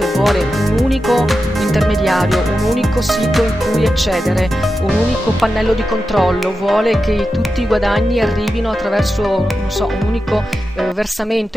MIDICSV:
0, 0, Header, 1, 7, 480
1, 0, Start_track
1, 0, Tempo, 512821
1, 734, Time_signature, 4, 2, 24, 8
1, 10219, End_track
2, 0, Start_track
2, 0, Title_t, "Synth pluck"
2, 0, Program_c, 0, 84
2, 15, Note_on_c, 0, 68, 94
2, 245, Note_off_c, 0, 68, 0
2, 256, Note_on_c, 0, 68, 75
2, 597, Note_off_c, 0, 68, 0
2, 973, Note_on_c, 0, 68, 86
2, 1216, Note_on_c, 0, 72, 95
2, 1221, Note_off_c, 0, 68, 0
2, 1662, Note_off_c, 0, 72, 0
2, 1697, Note_on_c, 0, 75, 111
2, 2167, Note_off_c, 0, 75, 0
2, 2178, Note_on_c, 0, 75, 93
2, 2518, Note_off_c, 0, 75, 0
2, 2894, Note_on_c, 0, 75, 114
2, 3340, Note_off_c, 0, 75, 0
2, 3376, Note_on_c, 0, 71, 96
2, 3616, Note_on_c, 0, 72, 84
2, 3622, Note_off_c, 0, 71, 0
2, 4298, Note_off_c, 0, 72, 0
2, 4335, Note_on_c, 0, 75, 104
2, 4443, Note_off_c, 0, 75, 0
2, 4575, Note_on_c, 0, 74, 108
2, 4816, Note_on_c, 0, 72, 103
2, 4822, Note_off_c, 0, 74, 0
2, 5296, Note_on_c, 0, 71, 99
2, 5309, Note_off_c, 0, 72, 0
2, 5536, Note_on_c, 0, 72, 94
2, 5542, Note_off_c, 0, 71, 0
2, 5773, Note_on_c, 0, 68, 92
2, 5782, Note_off_c, 0, 72, 0
2, 6220, Note_off_c, 0, 68, 0
2, 6255, Note_on_c, 0, 75, 101
2, 6478, Note_off_c, 0, 75, 0
2, 6490, Note_on_c, 0, 74, 105
2, 6599, Note_off_c, 0, 74, 0
2, 6729, Note_on_c, 0, 72, 102
2, 7178, Note_off_c, 0, 72, 0
2, 7211, Note_on_c, 0, 71, 97
2, 7450, Note_on_c, 0, 72, 94
2, 7460, Note_off_c, 0, 71, 0
2, 7559, Note_off_c, 0, 72, 0
2, 7693, Note_on_c, 0, 68, 91
2, 8172, Note_on_c, 0, 72, 86
2, 8188, Note_off_c, 0, 68, 0
2, 8412, Note_on_c, 0, 74, 97
2, 8420, Note_off_c, 0, 72, 0
2, 8641, Note_off_c, 0, 74, 0
2, 8653, Note_on_c, 0, 74, 90
2, 8894, Note_on_c, 0, 71, 92
2, 8901, Note_off_c, 0, 74, 0
2, 9117, Note_off_c, 0, 71, 0
2, 9134, Note_on_c, 0, 67, 84
2, 9816, Note_off_c, 0, 67, 0
2, 10098, Note_on_c, 0, 75, 88
2, 10219, Note_off_c, 0, 75, 0
2, 10219, End_track
3, 0, Start_track
3, 0, Title_t, "Grand piano"
3, 0, Program_c, 1, 0
3, 12, Note_on_c, 1, 62, 75
3, 13, Note_on_c, 1, 63, 70
3, 15, Note_on_c, 1, 67, 73
3, 17, Note_on_c, 1, 72, 81
3, 230, Note_off_c, 1, 62, 0
3, 231, Note_off_c, 1, 63, 0
3, 232, Note_off_c, 1, 67, 0
3, 233, Note_off_c, 1, 72, 0
3, 379, Note_on_c, 1, 62, 76
3, 380, Note_on_c, 1, 63, 71
3, 381, Note_on_c, 1, 67, 69
3, 383, Note_on_c, 1, 72, 85
3, 478, Note_off_c, 1, 63, 0
3, 480, Note_off_c, 1, 72, 0
3, 488, Note_on_c, 1, 60, 79
3, 492, Note_on_c, 1, 63, 72
3, 493, Note_off_c, 1, 62, 0
3, 493, Note_on_c, 1, 68, 69
3, 494, Note_off_c, 1, 67, 0
3, 494, Note_on_c, 1, 72, 85
3, 881, Note_off_c, 1, 60, 0
3, 883, Note_off_c, 1, 63, 0
3, 883, Note_off_c, 1, 68, 0
3, 884, Note_off_c, 1, 72, 0
3, 974, Note_on_c, 1, 60, 77
3, 974, Note_on_c, 1, 63, 71
3, 975, Note_on_c, 1, 68, 74
3, 977, Note_on_c, 1, 72, 86
3, 1265, Note_off_c, 1, 60, 0
3, 1265, Note_off_c, 1, 63, 0
3, 1265, Note_off_c, 1, 68, 0
3, 1266, Note_off_c, 1, 72, 0
3, 1451, Note_on_c, 1, 60, 70
3, 1453, Note_on_c, 1, 63, 67
3, 1454, Note_on_c, 1, 68, 66
3, 1456, Note_on_c, 1, 72, 81
3, 1602, Note_off_c, 1, 60, 0
3, 1603, Note_off_c, 1, 63, 0
3, 1604, Note_off_c, 1, 68, 0
3, 1605, Note_off_c, 1, 72, 0
3, 1691, Note_on_c, 1, 60, 73
3, 1692, Note_on_c, 1, 63, 70
3, 1695, Note_on_c, 1, 68, 66
3, 1696, Note_on_c, 1, 72, 82
3, 1842, Note_off_c, 1, 60, 0
3, 1843, Note_off_c, 1, 63, 0
3, 1844, Note_off_c, 1, 68, 0
3, 1845, Note_off_c, 1, 72, 0
3, 1931, Note_on_c, 1, 60, 74
3, 1933, Note_on_c, 1, 63, 72
3, 1935, Note_on_c, 1, 68, 72
3, 1936, Note_on_c, 1, 72, 85
3, 2150, Note_off_c, 1, 60, 0
3, 2151, Note_off_c, 1, 63, 0
3, 2152, Note_off_c, 1, 68, 0
3, 2153, Note_off_c, 1, 72, 0
3, 2301, Note_on_c, 1, 60, 77
3, 2302, Note_on_c, 1, 63, 68
3, 2303, Note_on_c, 1, 68, 70
3, 2305, Note_on_c, 1, 72, 86
3, 2516, Note_off_c, 1, 60, 0
3, 2516, Note_off_c, 1, 63, 0
3, 2517, Note_off_c, 1, 68, 0
3, 2518, Note_off_c, 1, 72, 0
3, 2651, Note_on_c, 1, 60, 85
3, 2653, Note_on_c, 1, 63, 80
3, 2655, Note_on_c, 1, 68, 82
3, 2655, Note_on_c, 1, 72, 94
3, 2802, Note_off_c, 1, 60, 0
3, 2803, Note_off_c, 1, 63, 0
3, 2804, Note_off_c, 1, 68, 0
3, 2804, Note_off_c, 1, 72, 0
3, 2890, Note_on_c, 1, 60, 78
3, 2891, Note_on_c, 1, 68, 71
3, 2892, Note_on_c, 1, 63, 69
3, 2894, Note_on_c, 1, 75, 85
3, 3183, Note_off_c, 1, 60, 0
3, 3184, Note_off_c, 1, 63, 0
3, 3184, Note_off_c, 1, 68, 0
3, 3185, Note_off_c, 1, 75, 0
3, 3370, Note_on_c, 1, 60, 72
3, 3371, Note_on_c, 1, 63, 64
3, 3372, Note_on_c, 1, 68, 64
3, 3374, Note_on_c, 1, 72, 79
3, 3522, Note_off_c, 1, 60, 0
3, 3522, Note_off_c, 1, 63, 0
3, 3523, Note_off_c, 1, 68, 0
3, 3524, Note_off_c, 1, 72, 0
3, 3611, Note_on_c, 1, 60, 73
3, 3613, Note_on_c, 1, 63, 65
3, 3614, Note_on_c, 1, 68, 67
3, 3615, Note_on_c, 1, 72, 78
3, 3762, Note_off_c, 1, 60, 0
3, 3763, Note_off_c, 1, 63, 0
3, 3764, Note_off_c, 1, 68, 0
3, 3764, Note_off_c, 1, 72, 0
3, 3853, Note_on_c, 1, 60, 76
3, 3855, Note_on_c, 1, 63, 69
3, 3856, Note_on_c, 1, 68, 69
3, 3857, Note_on_c, 1, 72, 82
3, 4071, Note_off_c, 1, 60, 0
3, 4072, Note_off_c, 1, 63, 0
3, 4072, Note_off_c, 1, 68, 0
3, 4073, Note_off_c, 1, 72, 0
3, 4221, Note_on_c, 1, 60, 86
3, 4221, Note_on_c, 1, 63, 84
3, 4224, Note_on_c, 1, 68, 80
3, 4225, Note_on_c, 1, 72, 101
3, 4435, Note_off_c, 1, 60, 0
3, 4436, Note_off_c, 1, 63, 0
3, 4437, Note_off_c, 1, 68, 0
3, 4438, Note_off_c, 1, 72, 0
3, 4574, Note_on_c, 1, 63, 67
3, 4575, Note_on_c, 1, 65, 65
3, 4577, Note_on_c, 1, 68, 61
3, 4578, Note_on_c, 1, 72, 76
3, 4865, Note_off_c, 1, 63, 0
3, 4865, Note_off_c, 1, 65, 0
3, 4866, Note_off_c, 1, 68, 0
3, 4867, Note_off_c, 1, 72, 0
3, 5052, Note_on_c, 1, 63, 72
3, 5054, Note_on_c, 1, 65, 67
3, 5054, Note_on_c, 1, 68, 64
3, 5057, Note_on_c, 1, 72, 82
3, 5270, Note_off_c, 1, 63, 0
3, 5272, Note_off_c, 1, 65, 0
3, 5272, Note_off_c, 1, 68, 0
3, 5273, Note_off_c, 1, 72, 0
3, 5420, Note_on_c, 1, 63, 73
3, 5422, Note_on_c, 1, 65, 69
3, 5424, Note_on_c, 1, 68, 65
3, 5425, Note_on_c, 1, 72, 83
3, 5635, Note_off_c, 1, 63, 0
3, 5636, Note_off_c, 1, 65, 0
3, 5637, Note_off_c, 1, 68, 0
3, 5638, Note_off_c, 1, 72, 0
3, 5771, Note_on_c, 1, 63, 74
3, 5773, Note_on_c, 1, 65, 68
3, 5775, Note_on_c, 1, 68, 66
3, 5777, Note_on_c, 1, 72, 80
3, 6063, Note_off_c, 1, 63, 0
3, 6064, Note_off_c, 1, 65, 0
3, 6065, Note_off_c, 1, 68, 0
3, 6066, Note_off_c, 1, 72, 0
3, 6251, Note_on_c, 1, 63, 72
3, 6253, Note_on_c, 1, 65, 63
3, 6255, Note_on_c, 1, 68, 62
3, 6256, Note_on_c, 1, 72, 77
3, 6402, Note_off_c, 1, 63, 0
3, 6403, Note_off_c, 1, 65, 0
3, 6404, Note_off_c, 1, 68, 0
3, 6405, Note_off_c, 1, 72, 0
3, 6494, Note_on_c, 1, 63, 73
3, 6495, Note_on_c, 1, 65, 64
3, 6496, Note_on_c, 1, 68, 67
3, 6498, Note_on_c, 1, 72, 78
3, 6785, Note_off_c, 1, 63, 0
3, 6785, Note_off_c, 1, 65, 0
3, 6786, Note_off_c, 1, 68, 0
3, 6787, Note_off_c, 1, 72, 0
3, 6972, Note_on_c, 1, 63, 72
3, 6974, Note_on_c, 1, 65, 67
3, 6976, Note_on_c, 1, 68, 68
3, 6977, Note_on_c, 1, 72, 84
3, 7190, Note_off_c, 1, 63, 0
3, 7191, Note_off_c, 1, 65, 0
3, 7192, Note_off_c, 1, 68, 0
3, 7193, Note_off_c, 1, 72, 0
3, 7340, Note_on_c, 1, 63, 69
3, 7341, Note_on_c, 1, 65, 64
3, 7343, Note_on_c, 1, 68, 67
3, 7345, Note_on_c, 1, 72, 82
3, 7555, Note_off_c, 1, 63, 0
3, 7556, Note_off_c, 1, 65, 0
3, 7557, Note_off_c, 1, 68, 0
3, 7558, Note_off_c, 1, 72, 0
3, 7689, Note_on_c, 1, 63, 71
3, 7691, Note_on_c, 1, 65, 70
3, 7693, Note_on_c, 1, 68, 67
3, 7695, Note_on_c, 1, 72, 81
3, 7982, Note_off_c, 1, 63, 0
3, 7984, Note_off_c, 1, 65, 0
3, 7984, Note_off_c, 1, 68, 0
3, 7985, Note_off_c, 1, 72, 0
3, 8172, Note_on_c, 1, 63, 69
3, 8174, Note_on_c, 1, 65, 66
3, 8175, Note_on_c, 1, 68, 65
3, 8176, Note_on_c, 1, 72, 74
3, 8323, Note_off_c, 1, 63, 0
3, 8323, Note_off_c, 1, 65, 0
3, 8324, Note_off_c, 1, 68, 0
3, 8325, Note_off_c, 1, 72, 0
3, 8411, Note_on_c, 1, 59, 71
3, 8414, Note_on_c, 1, 62, 65
3, 8414, Note_on_c, 1, 67, 64
3, 8417, Note_on_c, 1, 71, 77
3, 8703, Note_off_c, 1, 59, 0
3, 8705, Note_off_c, 1, 62, 0
3, 8705, Note_off_c, 1, 67, 0
3, 8706, Note_off_c, 1, 71, 0
3, 8890, Note_on_c, 1, 59, 70
3, 8892, Note_on_c, 1, 62, 68
3, 8895, Note_on_c, 1, 67, 66
3, 8896, Note_on_c, 1, 71, 82
3, 9110, Note_off_c, 1, 59, 0
3, 9110, Note_off_c, 1, 62, 0
3, 9112, Note_off_c, 1, 67, 0
3, 9112, Note_off_c, 1, 71, 0
3, 9262, Note_on_c, 1, 59, 72
3, 9264, Note_on_c, 1, 62, 66
3, 9265, Note_on_c, 1, 67, 69
3, 9267, Note_on_c, 1, 71, 81
3, 9476, Note_off_c, 1, 59, 0
3, 9477, Note_off_c, 1, 62, 0
3, 9478, Note_off_c, 1, 67, 0
3, 9478, Note_off_c, 1, 71, 0
3, 9614, Note_on_c, 1, 59, 73
3, 9616, Note_on_c, 1, 62, 68
3, 9617, Note_on_c, 1, 67, 65
3, 9619, Note_on_c, 1, 71, 82
3, 9905, Note_off_c, 1, 59, 0
3, 9906, Note_off_c, 1, 62, 0
3, 9906, Note_off_c, 1, 67, 0
3, 9907, Note_off_c, 1, 71, 0
3, 10093, Note_on_c, 1, 59, 68
3, 10096, Note_on_c, 1, 62, 67
3, 10098, Note_on_c, 1, 67, 66
3, 10099, Note_on_c, 1, 71, 77
3, 10219, Note_off_c, 1, 59, 0
3, 10219, Note_off_c, 1, 62, 0
3, 10219, Note_off_c, 1, 67, 0
3, 10219, Note_off_c, 1, 71, 0
3, 10219, End_track
4, 0, Start_track
4, 0, Title_t, "Analog synth pad"
4, 0, Program_c, 2, 89
4, 0, Note_on_c, 2, 51, 95
4, 0, Note_on_c, 2, 71, 79
4, 477, Note_off_c, 2, 71, 0
4, 493, Note_on_c, 2, 48, 86
4, 493, Note_on_c, 2, 56, 74
4, 2394, Note_off_c, 2, 56, 0
4, 2415, Note_on_c, 2, 56, 76
4, 4536, Note_off_c, 2, 48, 0
4, 4538, Note_off_c, 2, 51, 0
4, 4553, Note_off_c, 2, 56, 0
4, 10219, End_track
5, 0, Start_track
5, 0, Title_t, "FM bass"
5, 0, Program_c, 3, 39
5, 139, Note_on_c, 3, 36, 101
5, 296, Note_off_c, 3, 36, 0
5, 381, Note_on_c, 3, 36, 99
5, 454, Note_off_c, 3, 36, 0
5, 493, Note_on_c, 3, 32, 107
5, 889, Note_off_c, 3, 32, 0
5, 1100, Note_on_c, 3, 39, 90
5, 1257, Note_off_c, 3, 39, 0
5, 1340, Note_on_c, 3, 29, 100
5, 1497, Note_off_c, 3, 29, 0
5, 1581, Note_on_c, 3, 39, 93
5, 1894, Note_off_c, 3, 39, 0
5, 2062, Note_on_c, 3, 32, 98
5, 2218, Note_off_c, 3, 32, 0
5, 2301, Note_on_c, 3, 32, 101
5, 2531, Note_off_c, 3, 32, 0
5, 2655, Note_on_c, 3, 32, 119
5, 2894, Note_off_c, 3, 32, 0
5, 3020, Note_on_c, 3, 39, 84
5, 3177, Note_off_c, 3, 39, 0
5, 3260, Note_on_c, 3, 29, 95
5, 3417, Note_off_c, 3, 29, 0
5, 3500, Note_on_c, 3, 39, 91
5, 3813, Note_off_c, 3, 39, 0
5, 3980, Note_on_c, 3, 32, 97
5, 4137, Note_off_c, 3, 32, 0
5, 4221, Note_on_c, 3, 30, 100
5, 4451, Note_off_c, 3, 30, 0
5, 4575, Note_on_c, 3, 29, 103
5, 4814, Note_off_c, 3, 29, 0
5, 4942, Note_on_c, 3, 29, 84
5, 5484, Note_off_c, 3, 29, 0
5, 5774, Note_on_c, 3, 29, 88
5, 5930, Note_off_c, 3, 29, 0
5, 6494, Note_on_c, 3, 29, 106
5, 6733, Note_off_c, 3, 29, 0
5, 6858, Note_on_c, 3, 29, 87
5, 7402, Note_off_c, 3, 29, 0
5, 7694, Note_on_c, 3, 29, 90
5, 7851, Note_off_c, 3, 29, 0
5, 8416, Note_on_c, 3, 31, 101
5, 8654, Note_off_c, 3, 31, 0
5, 8782, Note_on_c, 3, 31, 82
5, 9325, Note_off_c, 3, 31, 0
5, 9615, Note_on_c, 3, 31, 84
5, 9771, Note_off_c, 3, 31, 0
5, 10219, End_track
6, 0, Start_track
6, 0, Title_t, "Downlifter"
6, 0, Program_c, 4, 103
6, 4574, Note_on_c, 4, 60, 82
6, 8414, Note_off_c, 4, 60, 0
6, 10219, End_track
7, 0, Start_track
7, 0, Title_t, "Drums"
7, 15, Note_on_c, 9, 46, 84
7, 15, Note_on_c, 9, 82, 60
7, 108, Note_off_c, 9, 46, 0
7, 108, Note_off_c, 9, 82, 0
7, 140, Note_on_c, 9, 42, 54
7, 140, Note_on_c, 9, 82, 74
7, 234, Note_off_c, 9, 42, 0
7, 234, Note_off_c, 9, 82, 0
7, 253, Note_on_c, 9, 36, 109
7, 255, Note_on_c, 9, 39, 109
7, 255, Note_on_c, 9, 42, 82
7, 255, Note_on_c, 9, 82, 78
7, 263, Note_on_c, 9, 38, 84
7, 346, Note_off_c, 9, 36, 0
7, 348, Note_off_c, 9, 42, 0
7, 348, Note_off_c, 9, 82, 0
7, 349, Note_off_c, 9, 39, 0
7, 357, Note_off_c, 9, 38, 0
7, 381, Note_on_c, 9, 42, 61
7, 381, Note_on_c, 9, 82, 57
7, 474, Note_off_c, 9, 42, 0
7, 474, Note_off_c, 9, 82, 0
7, 496, Note_on_c, 9, 46, 74
7, 496, Note_on_c, 9, 82, 54
7, 589, Note_off_c, 9, 46, 0
7, 589, Note_off_c, 9, 82, 0
7, 622, Note_on_c, 9, 42, 50
7, 622, Note_on_c, 9, 82, 73
7, 715, Note_off_c, 9, 42, 0
7, 715, Note_off_c, 9, 82, 0
7, 734, Note_on_c, 9, 36, 112
7, 734, Note_on_c, 9, 42, 66
7, 734, Note_on_c, 9, 82, 70
7, 827, Note_off_c, 9, 36, 0
7, 828, Note_off_c, 9, 42, 0
7, 828, Note_off_c, 9, 82, 0
7, 862, Note_on_c, 9, 42, 46
7, 862, Note_on_c, 9, 82, 47
7, 955, Note_off_c, 9, 42, 0
7, 955, Note_off_c, 9, 82, 0
7, 973, Note_on_c, 9, 46, 76
7, 973, Note_on_c, 9, 82, 54
7, 1067, Note_off_c, 9, 46, 0
7, 1067, Note_off_c, 9, 82, 0
7, 1102, Note_on_c, 9, 42, 58
7, 1102, Note_on_c, 9, 82, 80
7, 1196, Note_off_c, 9, 42, 0
7, 1196, Note_off_c, 9, 82, 0
7, 1213, Note_on_c, 9, 42, 72
7, 1213, Note_on_c, 9, 82, 76
7, 1214, Note_on_c, 9, 36, 108
7, 1214, Note_on_c, 9, 39, 116
7, 1222, Note_on_c, 9, 38, 90
7, 1307, Note_off_c, 9, 36, 0
7, 1307, Note_off_c, 9, 39, 0
7, 1307, Note_off_c, 9, 42, 0
7, 1307, Note_off_c, 9, 82, 0
7, 1316, Note_off_c, 9, 38, 0
7, 1340, Note_on_c, 9, 42, 61
7, 1340, Note_on_c, 9, 82, 63
7, 1434, Note_off_c, 9, 42, 0
7, 1434, Note_off_c, 9, 82, 0
7, 1452, Note_on_c, 9, 46, 79
7, 1452, Note_on_c, 9, 82, 58
7, 1546, Note_off_c, 9, 46, 0
7, 1546, Note_off_c, 9, 82, 0
7, 1577, Note_on_c, 9, 42, 58
7, 1577, Note_on_c, 9, 82, 84
7, 1671, Note_off_c, 9, 42, 0
7, 1671, Note_off_c, 9, 82, 0
7, 1692, Note_on_c, 9, 36, 108
7, 1692, Note_on_c, 9, 42, 66
7, 1692, Note_on_c, 9, 82, 65
7, 1786, Note_off_c, 9, 36, 0
7, 1786, Note_off_c, 9, 42, 0
7, 1786, Note_off_c, 9, 82, 0
7, 1820, Note_on_c, 9, 42, 58
7, 1820, Note_on_c, 9, 82, 57
7, 1914, Note_off_c, 9, 42, 0
7, 1914, Note_off_c, 9, 82, 0
7, 1936, Note_on_c, 9, 46, 81
7, 1936, Note_on_c, 9, 82, 58
7, 2029, Note_off_c, 9, 46, 0
7, 2029, Note_off_c, 9, 82, 0
7, 2061, Note_on_c, 9, 42, 56
7, 2061, Note_on_c, 9, 82, 77
7, 2154, Note_off_c, 9, 42, 0
7, 2154, Note_off_c, 9, 82, 0
7, 2173, Note_on_c, 9, 36, 108
7, 2175, Note_on_c, 9, 39, 103
7, 2175, Note_on_c, 9, 42, 80
7, 2175, Note_on_c, 9, 82, 84
7, 2184, Note_on_c, 9, 38, 86
7, 2267, Note_off_c, 9, 36, 0
7, 2268, Note_off_c, 9, 42, 0
7, 2268, Note_off_c, 9, 82, 0
7, 2269, Note_off_c, 9, 39, 0
7, 2277, Note_off_c, 9, 38, 0
7, 2301, Note_on_c, 9, 42, 56
7, 2301, Note_on_c, 9, 82, 58
7, 2395, Note_off_c, 9, 42, 0
7, 2395, Note_off_c, 9, 82, 0
7, 2418, Note_on_c, 9, 46, 71
7, 2418, Note_on_c, 9, 82, 50
7, 2511, Note_off_c, 9, 46, 0
7, 2511, Note_off_c, 9, 82, 0
7, 2543, Note_on_c, 9, 42, 50
7, 2543, Note_on_c, 9, 82, 70
7, 2637, Note_off_c, 9, 42, 0
7, 2637, Note_off_c, 9, 82, 0
7, 2654, Note_on_c, 9, 36, 116
7, 2655, Note_on_c, 9, 42, 69
7, 2655, Note_on_c, 9, 82, 70
7, 2748, Note_off_c, 9, 36, 0
7, 2749, Note_off_c, 9, 42, 0
7, 2749, Note_off_c, 9, 82, 0
7, 2782, Note_on_c, 9, 42, 50
7, 2782, Note_on_c, 9, 82, 49
7, 2876, Note_off_c, 9, 42, 0
7, 2876, Note_off_c, 9, 82, 0
7, 2893, Note_on_c, 9, 46, 74
7, 2893, Note_on_c, 9, 82, 54
7, 2986, Note_off_c, 9, 46, 0
7, 2986, Note_off_c, 9, 82, 0
7, 3024, Note_on_c, 9, 42, 55
7, 3024, Note_on_c, 9, 82, 75
7, 3118, Note_off_c, 9, 42, 0
7, 3118, Note_off_c, 9, 82, 0
7, 3135, Note_on_c, 9, 36, 108
7, 3135, Note_on_c, 9, 42, 73
7, 3135, Note_on_c, 9, 82, 70
7, 3136, Note_on_c, 9, 39, 113
7, 3145, Note_on_c, 9, 38, 93
7, 3229, Note_off_c, 9, 36, 0
7, 3229, Note_off_c, 9, 42, 0
7, 3229, Note_off_c, 9, 82, 0
7, 3230, Note_off_c, 9, 39, 0
7, 3238, Note_off_c, 9, 38, 0
7, 3262, Note_on_c, 9, 42, 64
7, 3262, Note_on_c, 9, 82, 61
7, 3355, Note_off_c, 9, 42, 0
7, 3355, Note_off_c, 9, 82, 0
7, 3375, Note_on_c, 9, 46, 76
7, 3375, Note_on_c, 9, 82, 55
7, 3469, Note_off_c, 9, 46, 0
7, 3469, Note_off_c, 9, 82, 0
7, 3501, Note_on_c, 9, 42, 59
7, 3501, Note_on_c, 9, 82, 84
7, 3594, Note_off_c, 9, 42, 0
7, 3594, Note_off_c, 9, 82, 0
7, 3614, Note_on_c, 9, 36, 110
7, 3615, Note_on_c, 9, 42, 64
7, 3615, Note_on_c, 9, 82, 67
7, 3707, Note_off_c, 9, 36, 0
7, 3709, Note_off_c, 9, 42, 0
7, 3709, Note_off_c, 9, 82, 0
7, 3744, Note_on_c, 9, 42, 54
7, 3744, Note_on_c, 9, 82, 57
7, 3837, Note_off_c, 9, 42, 0
7, 3837, Note_off_c, 9, 82, 0
7, 3857, Note_on_c, 9, 46, 80
7, 3857, Note_on_c, 9, 82, 58
7, 3951, Note_off_c, 9, 46, 0
7, 3951, Note_off_c, 9, 82, 0
7, 3982, Note_on_c, 9, 42, 54
7, 3982, Note_on_c, 9, 82, 75
7, 4076, Note_off_c, 9, 42, 0
7, 4076, Note_off_c, 9, 82, 0
7, 4094, Note_on_c, 9, 36, 104
7, 4096, Note_on_c, 9, 48, 59
7, 4097, Note_on_c, 9, 42, 84
7, 4097, Note_on_c, 9, 82, 79
7, 4187, Note_off_c, 9, 36, 0
7, 4189, Note_off_c, 9, 48, 0
7, 4190, Note_off_c, 9, 42, 0
7, 4190, Note_off_c, 9, 82, 0
7, 4222, Note_on_c, 9, 42, 59
7, 4222, Note_on_c, 9, 82, 56
7, 4316, Note_off_c, 9, 42, 0
7, 4316, Note_off_c, 9, 82, 0
7, 4334, Note_on_c, 9, 45, 88
7, 4336, Note_on_c, 9, 46, 74
7, 4336, Note_on_c, 9, 82, 50
7, 4428, Note_off_c, 9, 45, 0
7, 4430, Note_off_c, 9, 46, 0
7, 4430, Note_off_c, 9, 82, 0
7, 4462, Note_on_c, 9, 42, 50
7, 4462, Note_on_c, 9, 43, 90
7, 4462, Note_on_c, 9, 82, 72
7, 4555, Note_off_c, 9, 42, 0
7, 4555, Note_off_c, 9, 82, 0
7, 4556, Note_off_c, 9, 43, 0
7, 5053, Note_on_c, 9, 26, 107
7, 5146, Note_off_c, 9, 26, 0
7, 6015, Note_on_c, 9, 26, 101
7, 6109, Note_off_c, 9, 26, 0
7, 6494, Note_on_c, 9, 36, 112
7, 6587, Note_off_c, 9, 36, 0
7, 6974, Note_on_c, 9, 26, 104
7, 6974, Note_on_c, 9, 36, 106
7, 7067, Note_off_c, 9, 26, 0
7, 7068, Note_off_c, 9, 36, 0
7, 7453, Note_on_c, 9, 36, 108
7, 7546, Note_off_c, 9, 36, 0
7, 7934, Note_on_c, 9, 36, 98
7, 7935, Note_on_c, 9, 26, 100
7, 8027, Note_off_c, 9, 36, 0
7, 8029, Note_off_c, 9, 26, 0
7, 8415, Note_on_c, 9, 36, 110
7, 8509, Note_off_c, 9, 36, 0
7, 8895, Note_on_c, 9, 36, 103
7, 8896, Note_on_c, 9, 26, 106
7, 8989, Note_off_c, 9, 36, 0
7, 8990, Note_off_c, 9, 26, 0
7, 9374, Note_on_c, 9, 36, 112
7, 9468, Note_off_c, 9, 36, 0
7, 9854, Note_on_c, 9, 36, 99
7, 9856, Note_on_c, 9, 26, 104
7, 9948, Note_off_c, 9, 36, 0
7, 9950, Note_off_c, 9, 26, 0
7, 10219, End_track
0, 0, End_of_file